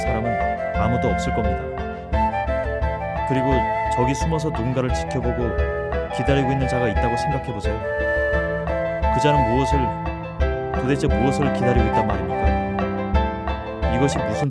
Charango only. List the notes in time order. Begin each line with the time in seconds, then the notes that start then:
0.06 A4 C5 F5
0.40 A4 C5 F5
0.57 C5 F5
0.74 A4 C5 F5
1.09 A4 C5 F5
1.26 C5 F5
1.44 A4 C5 F5
1.79 A4 C5 F5
1.95 C5 F5
2.13 E4 A4 C5 E5 A5
2.47 E4 A4 E5 A5
2.65 E4 A4 A5
2.82 E4 A4 C5 E5 A5
3.16 E4 A4 E5 A5
3.34 E4 A4 A5
3.51 E4 A4 C5 E5 A5
3.85 E4 A4 E5 A5
4.03 E4 A4 A5
4.20 E4 A4 C5 E5 A5
4.56 E4 A4 E5 A5
4.72 E4 A4 A5
4.88 E4 G#4 B4 E5 G#5
5.23 E4 B4 E5 G#5
5.41 E4 B4 G#5
5.58 E4 G#4 B4 E5 G#5
5.93 E4 B4 E5 G#5
6.10 E4 B4 G#5
6.27 E4 G#4 B4 E5 G#5
6.61 E4 B4 E5 G#5
6.78 E4 B4 G#5
6.96 E4 G#4 B4 E5 G#5
7.31 E4 B4 E5 G#5
7.48 E4 B4 G#5
7.64 E4 A4 C5 E5 A5
8.00 E4 C5 E5 A5
8.16 E4 C5 A5
8.33 E4 A4 C5 E5 A5
8.68 E4 C5 E5 A5
8.85 E4 C5 A5
9.02 E4 A4 C5 E5 A5
9.36 E4 C5 E5 A5
9.54 E4 C5 A5
9.71 E4 A4 C5 E5 A5
10.05 E4 C5 E5 A5
10.23 E4 C5 A5
10.40 E4 G4 C5 E5 G5
10.75 E4 C5 E5 G5
10.92 E4 C5 G5
11.10 E4 G4 C5 E5 G5
11.45 E4 C5 E5 G5
11.62 E4 C5 G5
11.78 E4 G4 C5 E5 G5
12.13 E4 C5 E5 G5
12.30 E4 C5 G5
12.46 E4 G4 C5 E5 G5
12.80 E4 C5 E5 G5
12.97 E4 C5 G5
13.14 E4 A4 C5 E5 A5
13.48 E4 C5 E5 A5
13.66 E4 C5 A5
13.82 E4 A4 C5 E5 A5
14.18 E4 C5 E5 A5
14.34 E4 C5 A5